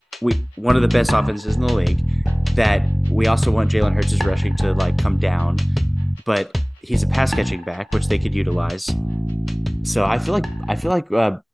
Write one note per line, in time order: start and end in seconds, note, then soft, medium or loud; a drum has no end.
0.13 closed hi-hat medium
0.31 kick loud
0.31 closed hi-hat soft
0.70 1.05 A1 medium
0.91 closed hi-hat medium
1.09 1.27 C#2 loud
1.09 kick loud
1.09 cross-stick medium
1.09 closed hi-hat soft
1.48 2.22 E1 medium
1.68 closed hi-hat medium
1.87 kick loud
1.87 closed hi-hat soft
2.26 2.60 E1 medium
2.47 closed hi-hat medium
2.65 3.78 F#1 loud
2.65 kick loud
2.65 closed hi-hat soft
3.25 closed hi-hat medium
3.43 kick loud
3.43 closed hi-hat soft
3.82 4.56 F#1 medium
4.02 closed hi-hat soft
4.21 kick loud
4.21 cross-stick medium
4.21 closed hi-hat soft
4.60 6.12 F#1 medium
4.80 closed hi-hat medium
4.99 kick loud
4.99 closed hi-hat soft
5.58 closed hi-hat soft
5.77 kick loud
5.77 closed hi-hat soft
6.36 closed hi-hat medium
6.55 kick loud
6.55 closed hi-hat soft
6.94 7.28 F#1 medium
7.15 closed hi-hat medium
7.33 7.51 B1 loud
7.33 kick loud
7.33 cross-stick medium
7.33 closed hi-hat soft
7.92 8.50 F#1 medium
7.92 closed hi-hat soft
8.10 kick loud
8.10 closed hi-hat soft
8.50 8.68 A1 medium
8.70 closed hi-hat medium
8.88 10.02 A1 loud
8.88 kick loud
8.88 closed hi-hat soft
9.48 closed hi-hat medium
9.66 kick loud
9.66 closed hi-hat soft
10.05 10.80 A1 loud
10.26 closed hi-hat medium
10.44 kick loud
10.44 cross-stick medium
10.44 closed hi-hat soft
10.83 10.91 A1 medium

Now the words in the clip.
we one of the best offenses in the league. That we also want Jalen Hurts' rushing to like come down, but he's a pass catching back, which they could utilize. So I feel like I feel like uh,